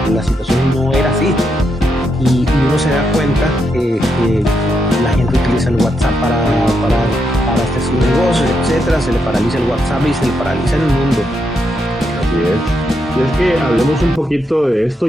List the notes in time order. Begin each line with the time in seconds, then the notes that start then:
Already playing: C4 F4 A4 C5 F5
0.05 F1 F2 C3, closed hi-hat
0.27 kick, closed hi-hat
0.49 F1 F2 C3 F3, snare, closed hi-hat, tambourine
0.71 F1 F2 C3, closed hi-hat
0.92 G#1 G#2 D#3 G#3 D#4 G#4 D#5, kick, closed hi-hat
1.13 D#4 G#4 D#5, closed hi-hat
1.36 D#2 D#3 A#3 C4 D#4 F4 A4 C5 F5, snare, closed hi-hat, tambourine
1.59 F1 F2 C3, kick, closed hi-hat
1.80 F1 F2 C3 F3 F4 A4 C5, kick, closed hi-hat
2.02 F1 F2 C3, closed hi-hat
2.25 F1 F2 C3, snare, closed hi-hat, tambourine
2.46 D#2 D#3 A#3 D#4 A#4 D#5, kick, closed hi-hat
2.69 closed hi-hat
2.81 snare
2.90 G#1 G#2 D#3 G#3 D#4 G#4 D#5, closed hi-hat
3.14 snare, closed hi-hat, tambourine
3.34 C2 C3 G3 C4 F4 A4 C5 F5, kick, closed hi-hat
3.57 F1 F2 C3, closed hi-hat
3.80 closed hi-hat
4.00 F1 F2 C3 F3, snare, closed hi-hat, tambourine
4.23 F1 F2 C3, closed hi-hat
4.45 G#1 G#2 D#3 G#3 D#4 G#4 D#5, kick, closed hi-hat
4.59 snare
4.67 D#4 G#4 D#5, closed hi-hat
4.90 D#2 D#3 A#3 C4 D#4 F4 A4 C5 F5, snare, closed hi-hat, tambourine
5.13 F1 F2 C3, kick, closed hi-hat
5.34 F1 F2 C3 F3 F4 A4 D5, kick, closed hi-hat
5.56 F1 F2 C3, closed hi-hat
5.78 F1 F2 C3, snare, closed hi-hat, tambourine
6.00 D#2 D#3 A#3 D#4 A#4 D#5, kick, closed hi-hat
6.24 closed hi-hat
6.45 G#1 G#2 D#3 G#3 D#4 G#4 D#5, closed hi-hat
6.67 snare, closed hi-hat, tambourine
6.89 C2 C3 G3 C4 F4 A4 C5, kick, closed hi-hat
7.11 C2 C3 G3 C4 G4 C5, closed hi-hat
7.34 kick, closed hi-hat
7.55 F1 F2 C3 F3 A3 C4 F4 A4 C5, snare, closed hi-hat, tambourine
7.78 closed hi-hat
8.00 A#1 A#2 F3 A#3 F4 A#4, kick, snare
8.13 snare
8.23 A#3 F4 A4 A#5
8.35 snare
8.45 F1 F2 C3 F3 A3 C4 F4 A4 C5 G5, snare
8.68 F5, snare
8.79 snare
8.89 F1 F2 C3 F3, kick, closed hi-hat
9.02 snare
9.11 F1 F2 C3 F3, kick, closed hi-hat
9.32 F1 F2 C3 F3, snare, closed hi-hat, tambourine
9.55 F1 F2 C3 F3, closed hi-hat
9.78 F1 F2 C3 F3, kick, closed hi-hat
9.99 F1 F2 C3 F3, closed hi-hat
10.22 F1 F2 C3 F3, snare, closed hi-hat, tambourine
10.44 F1 F2 C3 F3, closed hi-hat
10.66 A#1 A#2 F3 A#3, kick, closed hi-hat
10.78 snare
10.89 A#1 A#2 F3 A#3, kick, closed hi-hat
11.10 A#1 A#2 F3 A#3, snare, closed hi-hat, tambourine
11.32 A#1 A#2 F3 A#3, closed hi-hat
11.54 A#1 A#2 F3 A#3, kick, closed hi-hat
11.77 A#1 A#2 F3 A#3, closed hi-hat
12.00 D2 A#2 F3 A#3, snare, closed hi-hat, tambourine
12.23 D#2 D#3 A#3 D#4, kick, closed hi-hat
12.43 D#2 D#3 A#3 D#4, closed hi-hat
12.66 D#2 D#3 A#3 D#4, kick, closed hi-hat
12.88 D#2 D#3 A#3 D#4, snare, closed hi-hat, tambourine
13.09 D#2 D#3 A#3 D#4, closed hi-hat
13.33 D#2 D#3 A#3 D#4, kick, closed hi-hat
13.54 D#2 D#3 A#3 D#4, closed hi-hat
13.76 D2 D#3 A#3 D#4, snare, closed hi-hat, tambourine
14.00 C2 C3 G3 C4, kick, closed hi-hat